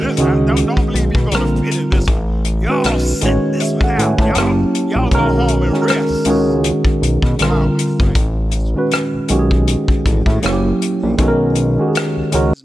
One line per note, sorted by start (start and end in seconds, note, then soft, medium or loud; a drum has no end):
0.00 0.08 C#2 soft
0.00 0.17 D#3 medium
0.00 0.18 G#3 medium
0.00 0.20 C#4 medium
0.00 0.20 F#4 medium
0.00 0.16 G#4 medium
0.00 1.33 A#4 medium
0.17 0.65 C#2 medium
0.17 1.31 D#3 medium
0.17 1.32 G#3 medium
0.17 1.32 C#4 medium
0.17 1.33 F#4 medium
0.17 closed hi-hat medium
0.22 1.33 G#4 medium
0.56 closed hi-hat medium
0.77 kick medium
0.94 1.11 B1 medium
0.94 closed hi-hat medium
1.15 1.28 B2 medium
1.15 kick medium
1.15 cross-stick soft
1.31 1.62 A#1 medium
1.31 1.39 C#3 medium
1.31 2.04 G3 medium
1.31 2.05 C4 medium
1.31 2.05 F4 medium
1.31 cross-stick medium
1.31 closed hi-hat medium
1.36 2.07 D3 medium
1.36 2.06 A#4 medium
1.71 closed hi-hat medium
1.92 2.05 G1 medium
1.92 kick medium
2.07 2.67 A1 loud
2.07 kick medium
2.07 closed hi-hat medium
2.45 closed hi-hat medium
2.67 3.18 D#3 medium
2.67 3.19 G#3 medium
2.67 3.19 C#4 medium
2.67 3.20 F#4 medium
2.67 3.20 B4 medium
2.84 3.14 B1 medium
2.84 cross-stick loud
2.84 closed hi-hat medium
3.21 3.39 A1 medium
3.21 4.35 D#3 medium
3.21 4.36 G#3 medium
3.21 4.36 C#4 medium
3.21 4.37 F#4 medium
3.21 closed hi-hat medium
3.26 3.61 C#5 medium
3.60 3.81 G#4 soft
3.60 3.81 E5 medium
3.60 closed hi-hat medium
3.81 3.98 A4 medium
3.81 3.98 F#5 medium
3.81 kick medium
3.98 4.15 A2 medium
3.98 4.19 B4 medium
3.98 4.19 G#5 medium
3.98 closed hi-hat medium
4.18 4.32 A2 medium
4.18 4.57 C#5 medium
4.18 4.56 A5 medium
4.18 kick medium
4.18 cross-stick soft
4.35 4.65 F#1 medium
4.35 5.07 F#3 medium
4.35 5.08 A#3 medium
4.35 5.08 C#4 medium
4.35 5.09 E4 medium
4.35 cross-stick loud
4.35 closed hi-hat medium
4.39 5.09 G4 medium
4.75 closed hi-hat medium
4.96 5.08 A#1 medium
5.11 5.71 B1 medium
5.11 5.18 D3 medium
5.11 5.67 G#3 medium
5.11 5.68 C#4 medium
5.11 5.68 F#4 medium
5.11 5.69 A#4 loud
5.11 kick medium
5.11 closed hi-hat medium
5.17 5.70 D#3 loud
5.48 closed hi-hat soft
5.71 6.22 D#3 medium
5.71 6.23 G#3 medium
5.71 6.23 C#4 medium
5.71 6.24 F#4 medium
5.71 cross-stick soft
5.75 5.79 G#4 medium
5.82 6.28 A#4 medium
5.88 cross-stick medium
5.88 closed hi-hat medium
6.10 6.16 C#2 soft
6.25 6.72 C#2 medium
6.25 7.39 D#3 medium
6.25 7.40 G#3 medium
6.25 7.40 C#4 medium
6.25 7.41 F#4 medium
6.25 closed hi-hat medium
6.30 7.41 G#4 medium
6.64 closed hi-hat medium
6.85 kick medium
7.02 7.19 B1 medium
7.02 closed hi-hat medium
7.22 7.36 B2 medium
7.22 kick medium
7.22 cross-stick soft
7.39 7.69 A#1 medium
7.39 8.11 D3 medium
7.39 8.11 G3 medium
7.39 8.12 C4 medium
7.39 8.12 F4 medium
7.39 cross-stick loud
7.39 closed hi-hat medium
7.43 7.48 A4 medium
7.50 8.16 A#4 medium
7.79 closed hi-hat medium
8.00 8.12 G1 medium
8.00 kick medium
8.15 8.75 A1 loud
8.15 kick loud
8.15 closed hi-hat medium
8.51 closed hi-hat soft
8.74 9.26 D#3 medium
8.74 9.26 G#3 medium
8.74 9.27 C#4 medium
8.74 9.27 F#4 medium
8.78 9.28 B4 medium
8.91 cross-stick medium
8.91 closed hi-hat medium
9.13 9.20 B1 soft
9.28 9.76 B1 medium
9.28 10.43 D#3 medium
9.28 10.43 G#3 medium
9.28 10.43 C#4 medium
9.28 10.44 F#4 medium
9.28 closed hi-hat medium
9.32 9.38 G4 medium
9.39 10.48 G#4 medium
9.51 kick medium
9.68 closed hi-hat medium
9.88 kick medium
10.06 10.23 A1 medium
10.06 kick medium
10.06 closed hi-hat medium
10.26 10.39 A2 medium
10.26 kick medium
10.26 cross-stick soft
10.42 10.73 F#1 medium
10.42 11.14 F#3 medium
10.42 11.15 A#3 medium
10.42 11.15 C#4 medium
10.42 11.16 E4 medium
10.42 cross-stick loud
10.42 closed hi-hat medium
10.46 10.52 F#4 medium
10.53 11.20 G4 medium
10.82 closed hi-hat medium
11.03 11.16 A#1 medium
11.17 11.78 B1 medium
11.17 11.74 D#3 medium
11.17 11.74 G#3 medium
11.17 11.75 C#4 medium
11.17 11.75 F#4 medium
11.17 kick medium
11.17 closed hi-hat medium
11.21 11.28 A4 medium
11.28 11.79 A#4 medium
11.55 closed hi-hat soft
11.77 12.29 D#3 medium
11.77 12.30 G#3 medium
11.77 12.30 C#4 medium
11.77 12.31 F#4 medium
11.82 11.86 G4 medium
11.88 12.34 G#4 medium
11.95 cross-stick medium
11.95 closed hi-hat medium
12.17 12.23 C#2 soft
12.31 12.54 C#2 medium
12.31 12.54 D#3 medium
12.31 12.54 G#3 medium
12.31 12.54 C#4 medium
12.31 12.54 F#4 medium
12.31 12.54 A#4 medium
12.31 closed hi-hat medium